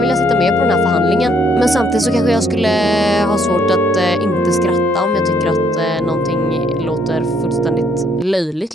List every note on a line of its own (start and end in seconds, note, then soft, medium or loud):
0.00 0.49 C#2 medium
0.00 1.26 F3 medium
0.00 1.25 G#3 medium
0.00 1.26 F5 medium
0.11 0.49 G#4 medium
0.48 1.25 F2 medium
0.48 0.86 A#4 medium
0.86 1.24 G#4 medium
1.23 2.00 D#2 medium
1.23 2.01 D#3 medium
1.23 2.00 C#4 medium
1.23 1.62 F#4 medium
1.23 2.01 F#5 medium
1.63 2.02 D#4 medium
2.00 2.77 F#2 medium
2.00 2.41 D#3 medium
2.00 2.39 C#4 medium
2.00 2.80 F#4 medium
2.00 2.40 D#5 medium
2.38 2.80 F3 medium
2.38 2.80 C4 medium
2.78 3.58 E2 medium
2.78 4.34 G3 medium
2.78 4.33 A#3 medium
2.78 3.57 E4 medium
2.78 4.34 C#5 medium
3.57 4.35 G2 medium
3.57 3.96 A4 medium
3.96 4.35 G4 medium
4.32 4.96 F2 medium
4.32 4.85 F3 soft
4.32 4.84 A#3 medium
4.32 4.98 F4 medium
4.32 5.94 C5 medium
5.13 5.66 F2 medium
5.13 5.99 D#3 medium
5.13 5.99 A3 medium
5.13 5.96 A4 medium
5.95 8.22 A#1 medium
5.95 6.83 C#3 soft
5.95 6.81 A#3 soft
5.95 8.22 F4 medium
5.95 6.84 C5 medium
6.82 8.22 C#3 medium
6.82 8.22 A#3 medium
6.82 8.22 A#4 medium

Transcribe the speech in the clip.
vilja sitta med på den här förhandlingen. Men samtidigt så kanske jag skulle ha svårt att eh, inte skratta om jag tycker att eh, någonting låter fullständigt löjligt